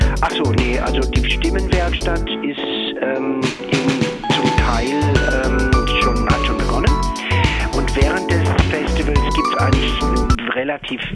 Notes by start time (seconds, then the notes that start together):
Already playing: A4 C#5
0.01 G1 F#3 B3 D4 A4, kick, closed hi-hat
0.16 muted clean electric guitar stroke, closed hi-hat
0.29 B3 D4 F#4 A4, muted clean electric guitar stroke, closed hi-hat
0.44 G2 F#3 B3 D4 A4, closed hi-hat
0.58 G1, kick, snare
0.73 F#3 B3 D4 A4, closed hi-hat
0.86 A1 B3 D4 F#4 A4, muted clean electric guitar stroke, closed hi-hat
1.02 muted clean electric guitar stroke, closed hi-hat
1.15 G1, muted clean electric guitar stroke, kick, closed hi-hat
1.30 F#3 B3 D4 A4, closed hi-hat
1.44 A1 B3 D4 F#4 A4, muted clean electric guitar stroke, closed hi-hat
1.59 muted clean electric guitar stroke, closed hi-hat
1.72 B1 F#3 B3 D4 A4, kick, snare
1.87 muted clean electric guitar stroke, closed hi-hat
2.01 F#1 C#4 E4 F#4 A4, muted clean electric guitar stroke, closed hi-hat
2.16 A3 C#4 E4 A4, closed hi-hat
2.29 A3 C#4 E4 A4
2.45 muted clean electric guitar stroke
2.58 C#4 E4 F#4 A4, muted clean electric guitar stroke
2.73 A3 C#4 E4 A4
2.87 muted clean electric guitar stroke
3.02 A3 C#4 E4 A4
3.15 C#4 E4 F#4 A4, muted clean electric guitar stroke
3.30 muted clean electric guitar stroke
3.44 muted clean electric guitar stroke, snare
3.59 G3 C#4 F#4 B4
3.72 E3 C#4 F#4 G4 B4, muted clean electric guitar stroke, snare
3.88 snare
4.00 G3 C#4 F#4 B4, snare
4.16 muted clean electric guitar stroke
4.24 G#5
4.29 E3 C#4 F#4 G4 B4 A5, muted clean electric guitar stroke, snare
4.44 G3 C#4 F#4 B4, snare
4.58 G1 G3 A3 D4 F#4 A4 B4, kick, crash
4.73 muted clean electric guitar stroke, closed hi-hat
4.86 muted clean electric guitar stroke, closed hi-hat
5.01 G2 A3 D4 F#4 C#5, closed hi-hat
5.15 G1 D4 F#4 A4 B4 F#6, muted clean electric guitar stroke, kick, snare
5.30 muted clean electric guitar stroke, closed hi-hat
5.44 A1 A3 D4 F#4 A4 B4 C#5, closed hi-hat
5.59 muted clean electric guitar stroke, closed hi-hat
5.72 F#1 D4 F#4 A4 B4 D6, kick, closed hi-hat
5.87 D4 F#4 A4 B4, muted clean electric guitar stroke, closed hi-hat
6.01 G1 A3 D4 F#4 C#5 D6, closed hi-hat
6.16 A3 D4 F#4 B4, closed hi-hat
6.29 A1 D4 F#4 A4 C#5 C#6, kick, snare
6.45 muted clean electric guitar stroke, closed hi-hat
6.58 F#1 F#3 A3 C#4 E4 F#4 A4 B4, open hi-hat
6.73 muted clean electric guitar stroke, closed hi-hat
6.87 F#1 F#3 C#4 E4 A4 B5, kick, closed hi-hat
7.02 muted clean electric guitar stroke, closed hi-hat
7.16 muted clean electric guitar stroke, closed hi-hat
7.31 F#2 F#3 C#4 E4 B4 A5, closed hi-hat
7.44 A1, kick, snare
7.59 muted clean electric guitar stroke, closed hi-hat
7.73 F#1 F#3 C#4 E4 B4, closed hi-hat
7.88 muted clean electric guitar stroke, closed hi-hat
8.01 C#4 E4 F#4 A4, muted clean electric guitar stroke, kick, closed hi-hat
8.16 muted clean electric guitar stroke, closed hi-hat
8.30 F#2 F#3 C#4 E4 B4, closed hi-hat
8.45 F#3 C#4 E4 A4, closed hi-hat
8.59 F#2, kick, snare
8.73 F#3 C#4 E4 A4, closed hi-hat
8.87 B1 F#3 C#4 E4 B4, open hi-hat
9.02 G#1, muted clean electric guitar stroke, closed hi-hat
9.15 G1 F#3 G3 B3 D4 F#4 A4 B4 B5, kick, closed hi-hat
9.30 muted clean electric guitar stroke, closed hi-hat
9.38 C#6
9.44 D6, muted clean electric guitar stroke, closed hi-hat
9.59 G2 F#3 B3 D4 B4, closed hi-hat
9.72 G1 B3 D4 F#4 A4, kick, snare
9.88 muted clean electric guitar stroke, closed hi-hat
10.01 A1 F#3 B3 D4 F#4 A4 B4, closed hi-hat
10.16 muted clean electric guitar stroke, closed hi-hat
10.29 F#1 B3 D4 F#4 B4 E6, muted clean electric guitar stroke, kick, closed hi-hat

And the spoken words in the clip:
Ach so, nee, also die Stimmenwerkstatt ist ähm, im, zum Teil ähm, schon, hat schon begonnen. Und während des Festivals gibt es eigentlich relativ